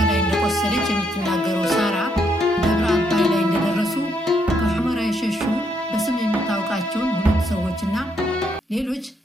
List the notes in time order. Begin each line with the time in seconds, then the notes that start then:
Already playing: E2 A4
0.31 G#4
0.77 darbuka tek, frame drum
1.19 F4
1.23 E4
1.49 darbuka ka
1.63 B4
1.70 A4, darbuka tek, frame drum
2.16 E2 G#4
2.40 F4
2.62 E3 E4, frame drum, darbuka dum
2.86 F4
3.10 E4, darbuka ka
3.18 F4
3.24 E4
3.55 darbuka tek, frame drum
4.01 E4, darbuka ka
4.26 F4, darbuka ka
4.47 E3 E4, frame drum, darbuka dum
4.95 darbuka ka
5.41 darbuka tek, frame drum
6.10 darbuka ka
6.34 darbuka tek, frame drum
7.25 E2, frame drum, darbuka dum
8.18 F#4, darbuka tek, frame drum
8.31 darbuka ka
8.41 G4, darbuka tek
8.54 darbuka ka